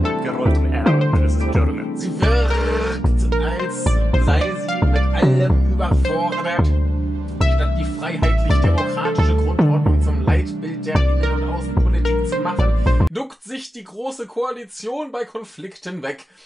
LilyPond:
<<
  \new Staff \with { instrumentName = "Synth pluck" } { \time 4/4 \key c \mixolydian \tempo 4 = 110 a'4. c''16 c''4.~ c''16 r8 | d''8 bes'4. bes'8 c''8 d''8 c''8 | d''8 f''8 d''2 c''8 c''8~ | c''4 r8 e''4. e''8 d''8 |
c''8 a'16 a'4 r2 r16 | d''8 bes'4. bes'8 c''8 d''8 c''8 | }
  \new Staff \with { instrumentName = "Tonewheel organ" } { \time 4/4 \key c \mixolydian r8. <c' e' g'>16 r8 <c' e' g'>16 r8. <c' e' g'>16 r4 r16 | r1 | r1 | r1 |
r1 | r1 | }
  \new Staff \with { instrumentName = "Tine electric piano" } { \time 4/4 \key c \mixolydian <a c' d' e' a'>4. r4 <a c' d' e' aes' a'>4 r8 | r1 | r1 | r1 |
r1 | r1 | }
  \new Staff \with { instrumentName = "Analog synth pad" } { \clef bass \time 4/4 \key c \mixolydian << { <c g d'>1 | <c g d'>1~ | <c g d'>1~ | <c g d'>1~ |
<c g d'>1~ | <c g d'>1 | } \\ { <e c'>1 | <f bes>1~ | <f bes>1 | <e a>1~ |
<e a>1 | <f bes>1 | } >> }
  \new Staff \with { instrumentName = "Log drum bass" } { \clef bass \time 4/4 \key c \mixolydian r8. d,8. d8 d,8. d,16 r4 | c,4. bes,,4 r8 a,,8 bes,,16 d,16 | r8. c,8. c8 c,8. c,16 r4 | d,4. c,4 r8 a,,8 c,16 e,16 |
r8. d,8. d8 d,8. d,16 r4 | c,4. bes,,4 r8 a,,8 bes,,16 d,16 | }
>>